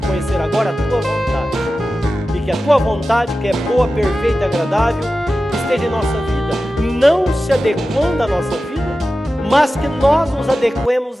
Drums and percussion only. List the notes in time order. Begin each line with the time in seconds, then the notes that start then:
0.02 kick, closed hi-hat, tambourine, low conga
0.15 muted conga
0.28 kick, closed hi-hat, high conga
0.52 snare, closed hi-hat, tambourine
0.64 muted conga, high conga
0.77 kick, closed hi-hat, low conga
0.90 closed hi-hat
1.02 closed hi-hat, tambourine, muted conga
1.16 muted conga
1.27 kick, snare, closed hi-hat
1.52 snare, closed hi-hat, tambourine, muted conga, high conga
1.64 closed hi-hat, muted conga
1.78 open hi-hat, high conga, low conga
2.02 kick, closed hi-hat, tambourine, muted conga, low conga
2.28 kick, closed hi-hat, high conga
2.52 snare, closed hi-hat, tambourine
2.66 muted conga, high conga
2.78 kick, closed hi-hat, low conga
3.02 closed hi-hat, tambourine, muted conga
3.15 muted conga
3.27 snare, closed hi-hat
3.52 snare, closed hi-hat, tambourine, high conga
3.65 closed hi-hat, muted conga
3.77 kick, closed hi-hat, high conga, low conga
4.03 kick, closed hi-hat, tambourine, muted conga, low conga
4.15 muted conga
4.28 kick, closed hi-hat, high conga
4.52 snare, closed hi-hat, tambourine, muted conga
4.65 muted conga, high conga
4.77 kick, closed hi-hat, low conga
4.90 closed hi-hat
5.02 closed hi-hat, tambourine, muted conga
5.27 kick, snare, closed hi-hat
5.52 snare, closed hi-hat, tambourine, high conga
5.64 snare, closed hi-hat, muted conga
5.76 closed hi-hat, high conga, low conga
6.02 kick, closed hi-hat, tambourine, low conga
6.15 muted conga
6.27 kick, closed hi-hat, high conga
6.51 snare, closed hi-hat, tambourine, muted conga
6.64 high conga
6.76 kick, closed hi-hat, low conga
6.89 closed hi-hat
7.01 closed hi-hat, tambourine, muted conga
7.26 kick, snare, closed hi-hat
7.51 snare, tambourine, muted conga, high conga
7.63 muted conga
7.76 snare, high conga, low conga
7.89 snare
8.01 kick, closed hi-hat, tambourine, muted conga
8.27 kick, closed hi-hat, high conga
8.50 snare, closed hi-hat, tambourine
8.63 high conga
8.76 kick, closed hi-hat, low conga
9.00 kick, closed hi-hat, tambourine
9.25 kick, closed hi-hat
9.50 snare, closed hi-hat, tambourine
9.63 snare, muted conga
9.75 kick, open hi-hat, high conga, low conga
10.00 kick, closed hi-hat, tambourine, muted conga
10.26 kick, closed hi-hat, high conga
10.50 snare, closed hi-hat, tambourine, muted conga
10.63 muted conga, high conga
10.75 kick, closed hi-hat, low conga